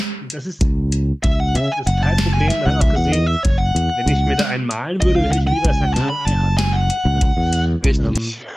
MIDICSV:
0, 0, Header, 1, 4, 480
1, 0, Start_track
1, 0, Tempo, 628931
1, 948, Time_signature, 7, 3, 24, 8
1, 6240, End_track
2, 0, Start_track
2, 0, Title_t, "Lead electric guitar"
2, 0, Program_c, 0, 29
2, 939, Note_on_c, 0, 76, 84
2, 1055, Note_off_c, 0, 76, 0
2, 1068, Note_on_c, 0, 78, 83
2, 1188, Note_on_c, 0, 76, 81
2, 1191, Note_off_c, 0, 78, 0
2, 1311, Note_off_c, 0, 76, 0
2, 1311, Note_on_c, 0, 80, 75
2, 1349, Note_off_c, 0, 80, 0
2, 1426, Note_on_c, 0, 78, 81
2, 1546, Note_off_c, 0, 78, 0
2, 1546, Note_on_c, 0, 81, 92
2, 1779, Note_off_c, 0, 81, 0
2, 1782, Note_on_c, 0, 80, 78
2, 1895, Note_off_c, 0, 80, 0
2, 1898, Note_on_c, 0, 76, 85
2, 2026, Note_off_c, 0, 76, 0
2, 2026, Note_on_c, 0, 78, 78
2, 2146, Note_off_c, 0, 78, 0
2, 2149, Note_on_c, 0, 76, 90
2, 2257, Note_off_c, 0, 76, 0
2, 2260, Note_on_c, 0, 78, 84
2, 2381, Note_off_c, 0, 78, 0
2, 2381, Note_on_c, 0, 75, 93
2, 2491, Note_off_c, 0, 75, 0
2, 2491, Note_on_c, 0, 76, 77
2, 2618, Note_on_c, 0, 73, 75
2, 2620, Note_off_c, 0, 76, 0
2, 2730, Note_on_c, 0, 78, 83
2, 2735, Note_off_c, 0, 73, 0
2, 3428, Note_off_c, 0, 78, 0
2, 3820, Note_on_c, 0, 75, 88
2, 3933, Note_off_c, 0, 75, 0
2, 3937, Note_on_c, 0, 77, 78
2, 4053, Note_off_c, 0, 77, 0
2, 4057, Note_on_c, 0, 78, 93
2, 4095, Note_off_c, 0, 78, 0
2, 4175, Note_on_c, 0, 80, 92
2, 4529, Note_off_c, 0, 80, 0
2, 4532, Note_on_c, 0, 81, 91
2, 4649, Note_off_c, 0, 81, 0
2, 4652, Note_on_c, 0, 83, 87
2, 4771, Note_off_c, 0, 83, 0
2, 4771, Note_on_c, 0, 81, 87
2, 5017, Note_off_c, 0, 81, 0
2, 5020, Note_on_c, 0, 80, 97
2, 5135, Note_on_c, 0, 78, 78
2, 5147, Note_off_c, 0, 80, 0
2, 5829, Note_off_c, 0, 78, 0
2, 6240, End_track
3, 0, Start_track
3, 0, Title_t, "Fretless electric bass"
3, 0, Program_c, 1, 35
3, 464, Note_on_c, 1, 37, 75
3, 846, Note_off_c, 1, 37, 0
3, 947, Note_on_c, 1, 37, 79
3, 1181, Note_on_c, 1, 49, 83
3, 1192, Note_off_c, 1, 37, 0
3, 1279, Note_off_c, 1, 49, 0
3, 1422, Note_on_c, 1, 30, 81
3, 1900, Note_off_c, 1, 30, 0
3, 2032, Note_on_c, 1, 37, 95
3, 2221, Note_off_c, 1, 37, 0
3, 2265, Note_on_c, 1, 40, 77
3, 2552, Note_off_c, 1, 40, 0
3, 2633, Note_on_c, 1, 30, 92
3, 2821, Note_off_c, 1, 30, 0
3, 2860, Note_on_c, 1, 40, 88
3, 2958, Note_off_c, 1, 40, 0
3, 3099, Note_on_c, 1, 37, 94
3, 3293, Note_off_c, 1, 37, 0
3, 3831, Note_on_c, 1, 37, 69
3, 4209, Note_off_c, 1, 37, 0
3, 4307, Note_on_c, 1, 37, 83
3, 4547, Note_on_c, 1, 49, 81
3, 4558, Note_off_c, 1, 37, 0
3, 4642, Note_off_c, 1, 49, 0
3, 4780, Note_on_c, 1, 30, 81
3, 5257, Note_off_c, 1, 30, 0
3, 5381, Note_on_c, 1, 37, 94
3, 5573, Note_off_c, 1, 37, 0
3, 5622, Note_on_c, 1, 40, 85
3, 5908, Note_off_c, 1, 40, 0
3, 5985, Note_on_c, 1, 37, 95
3, 6175, Note_off_c, 1, 37, 0
3, 6240, End_track
4, 0, Start_track
4, 0, Title_t, "Drums"
4, 229, Note_on_c, 9, 42, 55
4, 305, Note_off_c, 9, 42, 0
4, 465, Note_on_c, 9, 42, 73
4, 466, Note_on_c, 9, 36, 105
4, 541, Note_off_c, 9, 42, 0
4, 543, Note_off_c, 9, 36, 0
4, 704, Note_on_c, 9, 42, 64
4, 780, Note_off_c, 9, 42, 0
4, 944, Note_on_c, 9, 42, 76
4, 945, Note_on_c, 9, 36, 111
4, 1020, Note_off_c, 9, 42, 0
4, 1021, Note_off_c, 9, 36, 0
4, 1184, Note_on_c, 9, 42, 51
4, 1261, Note_off_c, 9, 42, 0
4, 1428, Note_on_c, 9, 42, 67
4, 1504, Note_off_c, 9, 42, 0
4, 1666, Note_on_c, 9, 38, 98
4, 1666, Note_on_c, 9, 42, 70
4, 1743, Note_off_c, 9, 38, 0
4, 1743, Note_off_c, 9, 42, 0
4, 1910, Note_on_c, 9, 38, 31
4, 1910, Note_on_c, 9, 42, 58
4, 1987, Note_off_c, 9, 38, 0
4, 1987, Note_off_c, 9, 42, 0
4, 2147, Note_on_c, 9, 42, 82
4, 2150, Note_on_c, 9, 36, 94
4, 2223, Note_off_c, 9, 42, 0
4, 2226, Note_off_c, 9, 36, 0
4, 2391, Note_on_c, 9, 42, 58
4, 2468, Note_off_c, 9, 42, 0
4, 2630, Note_on_c, 9, 42, 82
4, 2631, Note_on_c, 9, 36, 102
4, 2707, Note_off_c, 9, 42, 0
4, 2708, Note_off_c, 9, 36, 0
4, 2871, Note_on_c, 9, 42, 58
4, 2947, Note_off_c, 9, 42, 0
4, 3110, Note_on_c, 9, 42, 56
4, 3187, Note_off_c, 9, 42, 0
4, 3351, Note_on_c, 9, 38, 100
4, 3351, Note_on_c, 9, 42, 65
4, 3427, Note_off_c, 9, 38, 0
4, 3427, Note_off_c, 9, 42, 0
4, 3593, Note_on_c, 9, 42, 55
4, 3669, Note_off_c, 9, 42, 0
4, 3829, Note_on_c, 9, 42, 77
4, 3830, Note_on_c, 9, 36, 104
4, 3906, Note_off_c, 9, 42, 0
4, 3907, Note_off_c, 9, 36, 0
4, 4068, Note_on_c, 9, 42, 54
4, 4144, Note_off_c, 9, 42, 0
4, 4309, Note_on_c, 9, 36, 112
4, 4309, Note_on_c, 9, 42, 84
4, 4385, Note_off_c, 9, 42, 0
4, 4386, Note_off_c, 9, 36, 0
4, 4550, Note_on_c, 9, 38, 29
4, 4550, Note_on_c, 9, 42, 57
4, 4626, Note_off_c, 9, 38, 0
4, 4626, Note_off_c, 9, 42, 0
4, 4790, Note_on_c, 9, 42, 62
4, 4866, Note_off_c, 9, 42, 0
4, 5026, Note_on_c, 9, 38, 96
4, 5026, Note_on_c, 9, 42, 73
4, 5102, Note_off_c, 9, 38, 0
4, 5102, Note_off_c, 9, 42, 0
4, 5265, Note_on_c, 9, 42, 64
4, 5342, Note_off_c, 9, 42, 0
4, 5504, Note_on_c, 9, 42, 90
4, 5505, Note_on_c, 9, 36, 107
4, 5581, Note_off_c, 9, 42, 0
4, 5582, Note_off_c, 9, 36, 0
4, 5744, Note_on_c, 9, 42, 64
4, 5820, Note_off_c, 9, 42, 0
4, 5984, Note_on_c, 9, 42, 83
4, 5985, Note_on_c, 9, 36, 108
4, 6060, Note_off_c, 9, 42, 0
4, 6061, Note_off_c, 9, 36, 0
4, 6240, End_track
0, 0, End_of_file